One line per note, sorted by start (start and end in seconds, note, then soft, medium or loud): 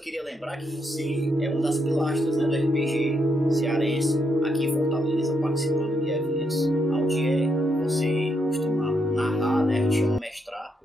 0.31 5.92 C#3 medium
0.31 5.92 D#4 medium
0.31 5.92 E4 medium
0.31 5.92 G#4 medium
0.31 8.74 A#4 medium
5.96 8.75 D#3 medium
5.96 8.75 C#4 medium
5.96 10.18 F#4 medium
8.78 10.18 G#2 medium
8.78 10.18 C4 medium
8.78 10.18 D#4 medium
8.78 10.18 A#4 medium